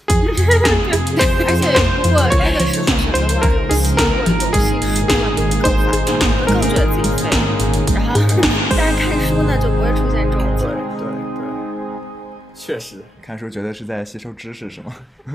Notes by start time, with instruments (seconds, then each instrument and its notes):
0.08 detuned saw bass F2, analog synth pad C3 F3 G#3 F4 G#4, synth arpeggio sound F3, electric grand piano G#4, kick, closed hi-hat
0.37 detuned saw bass F2, closed hi-hat
0.51 closed hi-hat
0.64 detuned saw bass F2, synth arpeggio sound C4, electric grand piano G#4, kick, snare, closed hi-hat
0.93 detuned saw bass F2, synth arpeggio sound G#4, closed hi-hat
1.07 closed hi-hat
1.19 detuned saw bass F2, synth arpeggio sound C4, electric grand piano C5, kick, closed hi-hat
1.49 detuned saw bass F2, synth arpeggio sound F4, closed hi-hat
1.62 snare, closed hi-hat
1.75 detuned saw bass F2, electric grand piano C5, kick, snare, closed hi-hat
2.04 detuned saw bass F2, synth arpeggio sound F3, closed hi-hat
2.18 closed hi-hat
2.30 detuned saw bass C#2, analog synth pad C#3 D#4, synth arpeggio sound F4, electric grand piano C#5, kick, closed hi-hat
2.60 detuned saw bass C#2, synth arpeggio sound F3, closed hi-hat
2.73 closed hi-hat
2.87 detuned saw bass C#2, synth arpeggio sound C#4, kick, snare, closed hi-hat
3.14 detuned saw bass C#2, electric grand piano C5, closed hi-hat
3.29 closed hi-hat
3.42 detuned saw bass C#2, synth arpeggio sound F3, electric grand piano A#4, kick, closed hi-hat
3.69 detuned saw bass C#2, synth arpeggio sound D#4, electric grand piano G#4, closed hi-hat
3.85 closed hi-hat
3.97 detuned saw bass C#2, synth arpeggio sound C#4, electric grand piano A#4, kick, snare, closed hi-hat
4.26 detuned saw bass G#1, synth arpeggio sound F3, closed hi-hat
4.40 closed hi-hat
4.53 detuned saw bass G#1, analog polysynth G#2 G#3 A#3 D#4 G#4, analog synth pad A#2 D#3 G#4, synth arpeggio sound G#3, electric grand piano G#4, kick, closed hi-hat
4.82 detuned saw bass G#1, closed hi-hat
4.96 analog polysynth G#2 G#3 A#3 D#4 G#4, closed hi-hat
5.08 detuned saw bass G#1, synth arpeggio sound D#4, electric grand piano G#4, kick, snare, closed hi-hat
5.23 analog polysynth G#2 G#3 A#3 D#4 G#4
5.37 detuned saw bass G#1, synth arpeggio sound A#4, closed hi-hat
5.51 closed hi-hat
5.64 detuned saw bass G#1, analog polysynth G#2 G#3 A#3 D#4 G#4, synth arpeggio sound D#4, electric grand piano C5, kick, closed hi-hat
5.93 detuned saw bass G#1, synth arpeggio sound G#4, closed hi-hat
6.07 analog polysynth G#2 G#3 A#3 D#4 G#4, snare, closed hi-hat
6.21 detuned saw bass G#1, kick, snare, closed hi-hat
6.47 detuned saw bass G#1, analog polysynth G#2 G#3 A#3 D#4 G#4, synth arpeggio sound G#3, electric grand piano A#4, closed hi-hat
6.62 closed hi-hat
6.76 detuned saw bass G#1, analog polysynth G#2 G#3 A#3 D#4 G#4, analog synth pad C#4, synth arpeggio sound A#4, kick, closed hi-hat
7.04 detuned saw bass G#1, synth arpeggio sound G#3, closed hi-hat
7.18 analog polysynth G#2 G#3 A#3 D#4 G#4, closed hi-hat
7.32 detuned saw bass G#1, synth arpeggio sound D#4, kick, snare, closed hi-hat
7.46 analog polysynth G#2 G#3 A#3 D#4 G#4
7.60 detuned saw bass G#1, closed hi-hat
7.74 closed hi-hat
7.87 detuned saw bass G#1, analog polysynth G#2 G#3 A#3 D#4 G#4, synth arpeggio sound G#3, kick, closed hi-hat
8.15 detuned saw bass G#2, synth arpeggio sound G#4, closed hi-hat
8.29 analog polysynth G#2 G#3 A#3 D#4 G#4, closed hi-hat
8.43 detuned saw bass G#1, synth arpeggio sound D#4, kick, snare, closed hi-hat
8.71 detuned saw bass G#1, analog synth pad C3 D#3 G#3 D#4 G#4, synth arpeggio sound G#3, analog polysynth G#3 C4 D#4 G#4, electric grand piano C5, kick, crash